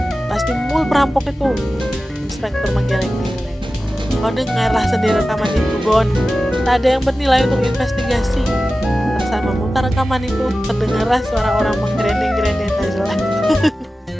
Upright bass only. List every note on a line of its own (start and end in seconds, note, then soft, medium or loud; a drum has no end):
0.10 0.91 B1 medium
0.96 1.07 D#2 medium
1.08 1.19 A1 medium
1.20 1.55 G#1 medium
1.57 1.92 C2 medium
1.93 2.28 D#2 medium
2.29 2.64 C#2 medium
2.65 3.00 B1 medium
3.01 3.37 A1 medium
3.38 3.73 F#1 medium
3.74 4.09 G#1 medium
4.10 4.46 A1 medium
4.46 4.68 B1 medium
4.70 muted upright bass stroke soft
4.83 5.18 F#2 medium
5.19 5.55 D#2 medium
5.56 5.91 E2 medium
5.92 6.27 B1 medium
6.28 6.63 C#2 medium
6.65 7.00 D#2 medium
7.01 7.36 C2 medium
7.37 7.72 A#1 medium
7.74 8.09 G#1 medium
8.10 8.45 F#1 loud
8.45 8.81 A1 medium
8.82 9.17 B1 medium
9.18 9.53 C#2 medium
9.53 9.66 D#2 medium
9.66 9.77 B1 soft
9.78 9.90 A1 medium
9.91 10.26 E2 medium
10.27 10.63 C#2 medium
10.63 10.99 B1 medium
11.00 11.36 G1 medium
11.36 11.72 A1 medium
11.73 12.08 B1 medium
12.09 12.44 C#2 medium
12.45 12.67 E2 loud
12.67 muted upright bass stroke soft
12.81 13.17 F#2 medium
13.18 13.53 A2 medium
13.54 13.69 G2 loud